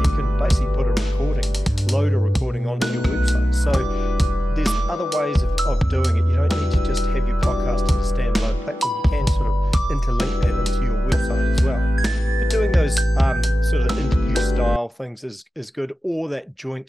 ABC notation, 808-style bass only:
X:1
M:4/4
L:1/16
Q:1/4=65
K:Em
V:1 name="808-style bass" clef=bass
G,,,2 G,,,4- G,,, G,,3 B,,3 B,,,3 | E,,,2 E,,,3 z2 E,,,2 E,,4 E,,,3 | E,,,2 E,,,3 z2 G,,,3 E,,,3 E,,,2 D,,, | A,,,2 A,,,4- A,,, A,,,2 A,,,4 G,,,3 |]